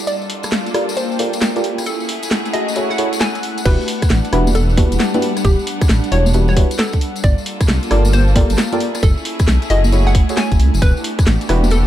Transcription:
Already playing: analog synth pad G3 D5
0.07 violin section A#3 D4 F4 A4, analog synth pad F4, synth pluck D5, closed hi-hat, tambourine
0.22 tambourine
0.30 open hi-hat
0.43 analog synth pad A#3, cross-stick, closed hi-hat, tambourine
0.52 snare, tambourine
0.66 closed hi-hat, tambourine
0.74 synth stab F4 G4 A4 A#4 D5, cross-stick, open hi-hat
0.79 analog synth pad G5
0.89 tambourine
0.97 synth pluck C5, closed hi-hat, tambourine
1.12 tambourine
1.19 synth stab F4 G4 A4 A#4 D5, open hi-hat
1.33 closed hi-hat, tambourine
1.41 snare, tambourine
1.56 synth stab F4 G4 A4 A#4 D5, closed hi-hat, tambourine
1.64 violin section A3 C#4 E4 G#4, analog synth pad E4, open hi-hat
1.78 cross-stick, closed hi-hat, tambourine
1.86 synth pluck A4, closed hi-hat, tambourine
2.00 analog synth pad F#5, tambourine
2.09 open hi-hat
2.23 analog synth pad A3, closed hi-hat, tambourine
2.31 snare, tambourine
2.45 closed hi-hat, tambourine
2.53 synth stab E4 F#4 G#4 A4 D#5, synth pluck D#5, open hi-hat
2.68 tambourine
2.75 synth stab E4 F#4 G#4 A4 C#5, closed hi-hat, tambourine
2.90 synth pluck F#5, cross-stick, tambourine
2.98 synth stab E4 F#4 G#4 A4 C#5, open hi-hat
3.13 closed hi-hat, tambourine
3.21 synth pluck G#5, snare, tambourine
3.35 closed hi-hat, tambourine
3.43 open hi-hat
3.58 closed hi-hat, tambourine
3.65 detuned saw bass E1, violin section G3 B3 D4 F#5, synth stab D4 E4 F#4 G4 B4, analog synth pad D4, synth pluck B4, kick, closed hi-hat, crash, tambourine
3.81 tambourine
3.88 open hi-hat
4.02 kick, cross-stick, closed hi-hat, tambourine
4.08 detuned saw bass A1, analog synth pad G3, snare, tambourine
4.24 closed hi-hat, tambourine
4.33 detuned saw bass E1, synth stab D4 E4 F#4 G4 B4, cross-stick, open hi-hat
4.47 tambourine, high conga
4.55 synth pluck A4, closed hi-hat, tambourine
4.69 tambourine
4.77 synth stab D4 E4 F#4 G4 B4, kick, open hi-hat, high conga
4.92 detuned saw bass E1, closed hi-hat, tambourine
5.00 snare, tambourine
5.14 synth stab D4 E4 F#4 G4 B4, closed hi-hat, tambourine, high conga
5.22 open hi-hat
5.37 cross-stick, closed hi-hat, tambourine
5.45 detuned saw bass E1, synth pluck G4, kick, closed hi-hat, tambourine
5.59 tambourine
5.67 open hi-hat
5.81 kick, cross-stick, closed hi-hat, tambourine
5.89 detuned saw bass A1, snare, tambourine
6.04 closed hi-hat, tambourine
6.12 detuned saw bass E1, synth stab D4 E4 F#4 G4 C#5, synth pluck C#5, open hi-hat
6.26 tambourine, high conga
6.33 synth stab D4 E4 F#4 G4 B4, closed hi-hat, tambourine
6.48 synth pluck C#5, cross-stick, tambourine
6.57 synth stab D4 E4 F#4 G4 B4, kick, open hi-hat
6.71 closed hi-hat, tambourine
6.79 synth pluck A4, snare, tambourine
6.93 kick, closed hi-hat, tambourine
7.01 open hi-hat
7.16 closed hi-hat, tambourine
7.24 detuned saw bass G1, violin section A#3 D4 F4 A4, analog synth pad F4, synth pluck D5, kick, closed hi-hat, tambourine
7.38 tambourine
7.46 open hi-hat
7.56 analog synth pad A#3
7.61 kick, cross-stick, closed hi-hat, tambourine
7.68 detuned saw bass C2, snare, tambourine
7.83 closed hi-hat, tambourine
7.91 detuned saw bass G1, synth stab F4 G4 A4 A#4 D5, cross-stick, open hi-hat
7.95 analog synth pad A5
8.05 tambourine, high conga
8.13 synth pluck C5, closed hi-hat, tambourine
8.28 tambourine
8.36 synth stab F4 G4 A4 A#4 D5, kick, open hi-hat, high conga
8.50 detuned saw bass G1, closed hi-hat, tambourine
8.58 snare, tambourine
8.72 synth stab F4 G4 A4 A#4 D5, closed hi-hat, tambourine, high conga
8.80 violin section A3 C#4 E4 G#4, analog synth pad E4, open hi-hat
8.95 cross-stick, closed hi-hat, tambourine
9.03 detuned saw bass F#1, synth pluck A4, kick, closed hi-hat, tambourine
9.17 tambourine
9.25 open hi-hat
9.39 kick, cross-stick, closed hi-hat, tambourine
9.48 detuned saw bass B1, snare, tambourine
9.62 analog synth pad A3, closed hi-hat, tambourine
9.70 detuned saw bass F#1, synth stab E4 F#4 G#4 A4 D#5, synth pluck D#5, analog synth pad G#5, open hi-hat
9.84 tambourine, high conga
9.92 synth stab E4 F#4 G#4 A4 C#5, closed hi-hat, tambourine
10.07 synth pluck F#5, cross-stick, tambourine
10.15 kick, open hi-hat
10.29 synth stab E4 F#4 G#4 A4 C#5, closed hi-hat, tambourine
10.37 synth pluck G#5, snare, tambourine
10.52 detuned saw bass F#1, kick, closed hi-hat, tambourine
10.59 detuned saw bass C#2, open hi-hat
10.74 detuned saw bass F#1, closed hi-hat, tambourine
10.82 detuned saw bass E1, violin section B3 D4 F#4 G4, analog synth pad D4, synth pluck B4, kick, closed hi-hat, tambourine
10.97 tambourine
11.04 open hi-hat
11.19 kick, cross-stick, closed hi-hat, tambourine
11.27 detuned saw bass A1, snare, tambourine
11.41 closed hi-hat, tambourine
11.49 detuned saw bass E1, synth stab D4 E4 F#4 G4 B4, cross-stick, open hi-hat
11.64 analog synth pad G3, tambourine, high conga
11.70 synth pluck A4, analog synth pad F#5, closed hi-hat, tambourine

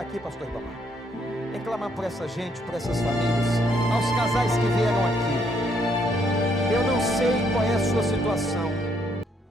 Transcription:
Already playing: grand piano C2, cello section C3, viola section G3, violin section G4 A4
0.24 cello section C3, viola section A3, violin section E4 G4
0.69 viola section G3, violin section G4 A4
1.11 cello section C3, viola section A3, grand piano A3 E4 G4, violin section E4 G4
1.53 viola section G3, violin section G4 A4
1.96 cello section C3, viola section A3, violin section E4 G4
2.40 viola section G3, violin section G4 A4
2.80 grand piano A#1, double bass section A#1, cello section A#2, french horn section F3 D4, viola section A#3 D4, violin section A4 D5 F5, tam-tam
2.84 flute D5
3.68 grand piano A3, flute A5, violin section C6
4.48 grand piano F4 D5, clarinet F5, flute F5, violin section A#5
5.30 clarinet E5
5.70 clarinet D5, flute F5, violin section A5
6.09 double bass section G1, cello section G2, grand piano G2, flute D5, violin section G5
6.90 grand piano A3, clarinet E5
7.30 clarinet D5
7.68 grand piano G4 D5
8.45 clarinet A#4

